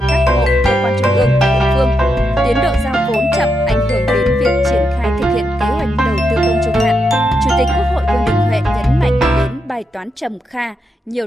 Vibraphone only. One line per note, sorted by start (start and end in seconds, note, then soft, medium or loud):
0.09 0.28 E5 loud
0.27 0.35 D5 medium
0.46 0.55 B4 medium
0.66 1.01 C5 medium
1.04 1.42 D5 loud
1.41 2.32 E5 medium
3.14 3.22 E5 loud
3.33 3.86 D5 medium
3.89 3.98 C5 medium
4.08 4.47 B4 medium
4.45 4.81 C#5 medium
6.18 6.26 E5 medium
6.43 6.82 E5 medium
6.80 7.13 F5 loud
7.11 7.51 A5 loud
7.49 7.70 G5 medium
7.68 8.98 F5 medium
9.22 9.40 E5 medium